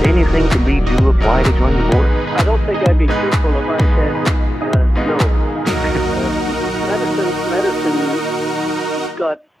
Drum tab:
CP |--x---x-|--x---x-|--x---x-|--------|
SD |--------|--------|--------|o-------|
BD |o-o-o-o-|o-o-o-o-|o-o-o-o-|--------|

CP |--------|
SD |--------|
BD |--------|